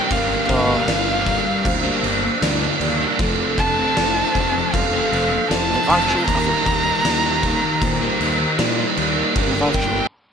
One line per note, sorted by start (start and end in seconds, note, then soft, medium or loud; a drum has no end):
0.00 0.11 D4 medium
0.00 6.24 D4 medium
0.00 3.15 G4 medium
0.00 3.15 A#4 medium
0.00 0.11 C5 medium
0.00 10.07 F5 medium
0.00 0.13 G5 loud
0.10 0.35 G1 medium
0.10 0.86 G2 medium
0.10 0.87 D3 medium
0.10 0.69 G3 loud
0.10 0.68 A#3 loud
0.10 0.68 D4 loud
0.10 0.88 A#4 medium
0.10 2.43 F5 medium
0.10 kick loud
0.10 crash medium
0.49 0.74 G1 medium
0.49 kick medium
0.49 crash medium
0.68 0.87 G3 medium
0.68 0.88 A#3 medium
0.68 0.89 D4 medium
0.87 1.36 G1 medium
0.87 1.65 G2 loud
0.87 1.25 D3 medium
0.87 1.25 G3 loud
0.87 1.26 A#3 loud
0.87 1.28 D4 loud
0.87 snare loud
0.87 crash medium
1.26 1.45 D3 medium
1.26 1.45 G3 medium
1.26 1.45 A#3 medium
1.26 1.45 D4 medium
1.26 kick medium
1.26 crash medium
1.46 muted distorted electric guitar stroke medium
1.65 1.89 D2 loud
1.65 2.43 C5 medium
1.65 kick loud
1.65 crash medium
1.84 2.02 G3 medium
1.84 2.03 A#3 medium
1.84 2.03 D4 medium
2.03 2.28 G1 loud
2.03 2.22 D3 medium
2.03 2.22 G3 medium
2.03 2.22 A#3 medium
2.03 2.21 D4 loud
2.03 crash medium
2.22 muted distorted electric guitar stroke medium
2.42 2.67 D2 medium
2.42 3.00 G2 loud
2.42 3.00 D3 loud
2.42 2.62 G3 loud
2.42 2.61 A#3 loud
2.42 2.60 D4 loud
2.42 2.80 D5 medium
2.42 snare loud
2.42 crash medium
2.61 3.01 G3 medium
2.61 3.00 A#3 medium
2.61 3.00 D4 medium
2.80 3.05 D#2 medium
2.80 3.19 D5 medium
2.80 crash medium
3.01 3.18 G3 medium
3.01 3.18 A#3 medium
3.01 3.18 D4 medium
3.19 3.44 F1 medium
3.19 3.95 F2 medium
3.19 3.96 C3 medium
3.19 3.80 F3 loud
3.19 3.78 A3 loud
3.19 3.76 C4 loud
3.19 6.25 A4 medium
3.19 3.97 A4 loud
3.19 6.25 C5 medium
3.19 kick loud
3.19 crash medium
3.58 3.82 F1 loud
3.58 4.75 A5 loud
3.58 kick medium
3.58 crash medium
3.78 3.98 F3 medium
3.78 3.97 A3 medium
3.78 3.98 C4 medium
3.97 4.21 F1 medium
3.97 4.74 F2 loud
3.97 4.34 C3 loud
3.97 4.35 F3 loud
3.97 4.35 A3 loud
3.97 4.36 C4 loud
3.97 4.74 C5 medium
3.97 snare loud
3.97 crash medium
4.35 4.60 F1 medium
4.35 4.55 C3 medium
4.35 4.55 F3 medium
4.35 4.54 A3 medium
4.35 4.54 C4 medium
4.35 kick medium
4.35 crash medium
4.55 muted distorted electric guitar stroke medium
4.73 4.98 F1 loud
4.73 5.51 A4 loud
4.73 5.49 F5 medium
4.73 kick loud
4.73 crash medium
4.93 5.12 F3 medium
4.93 5.12 A3 medium
4.93 5.13 C4 medium
5.12 5.37 F1 loud
5.12 5.31 C3 medium
5.12 5.31 F3 medium
5.12 5.30 A3 medium
5.12 5.30 C4 medium
5.12 crash medium
5.31 muted distorted electric guitar stroke medium
5.48 5.75 F1 medium
5.48 6.08 F2 loud
5.48 6.08 C3 loud
5.48 5.70 F3 loud
5.48 5.68 A3 loud
5.48 5.67 C4 loud
5.48 6.28 C5 medium
5.48 6.24 A5 loud
5.48 snare loud
5.48 crash medium
5.68 6.09 F3 medium
5.68 6.08 A3 medium
5.68 6.06 C4 medium
5.89 6.13 F1 medium
5.89 crash medium
6.08 6.27 F3 medium
6.08 6.26 A3 medium
6.08 6.25 C4 medium
6.25 6.52 D#2 loud
6.25 7.03 D#3 loud
6.25 6.87 G3 medium
6.25 6.86 A#3 loud
6.25 9.33 D#4 medium
6.25 9.33 G4 medium
6.25 10.07 A#4 medium
6.25 8.54 A#5 loud
6.25 kick loud
6.25 crash medium
6.29 6.84 D#4 loud
6.29 7.05 A#4 medium
6.66 6.91 D#2 loud
6.66 kick medium
6.66 crash medium
6.85 7.04 G3 medium
6.85 7.05 A#3 medium
6.85 7.05 D#4 medium
7.04 7.54 D#2 medium
7.04 7.42 D#3 loud
7.04 7.44 G3 medium
7.04 7.45 A#3 loud
7.04 7.44 D#4 loud
7.04 snare loud
7.04 crash medium
7.43 8.01 D#3 medium
7.43 7.64 G3 medium
7.43 7.63 A#3 medium
7.43 7.62 D#4 medium
7.43 kick medium
7.43 crash medium
7.63 muted distorted electric guitar stroke medium
7.82 8.06 A#2 loud
7.82 8.60 C5 medium
7.82 kick loud
7.82 crash medium
8.02 8.21 G3 medium
8.02 8.21 A#3 medium
8.02 8.21 D#4 medium
8.20 8.44 D#2 medium
8.20 8.58 D#3 medium
8.20 8.41 G3 medium
8.20 8.40 A#3 medium
8.20 8.39 D#4 medium
8.20 crash medium
8.40 muted distorted electric guitar stroke medium
8.59 8.83 A#2 medium
8.59 9.17 D#3 loud
8.59 8.79 G3 loud
8.59 8.78 A#3 loud
8.59 8.76 D#4 loud
8.59 8.99 D5 medium
8.59 snare loud
8.59 crash medium
8.78 9.17 G3 medium
8.78 9.16 A#3 medium
8.78 9.14 D#4 medium
8.97 9.22 D#2 medium
8.97 9.38 D5 medium
8.97 crash medium
9.16 9.36 G3 medium
9.16 9.37 A#3 medium
9.16 9.33 D#4 medium
9.35 9.60 G1 loud
9.35 10.07 G2 medium
9.35 10.07 D3 medium
9.35 9.95 G3 medium
9.35 9.94 A#3 medium
9.35 10.07 D4 medium
9.35 9.93 D4 loud
9.35 10.07 G4 medium
9.35 10.07 A#4 medium
9.35 kick loud
9.35 crash medium
9.74 9.99 G1 medium
9.74 10.07 G5 loud
9.74 kick medium
9.74 crash medium
9.93 10.07 G3 medium
9.93 10.07 A#3 medium
9.93 10.07 D4 medium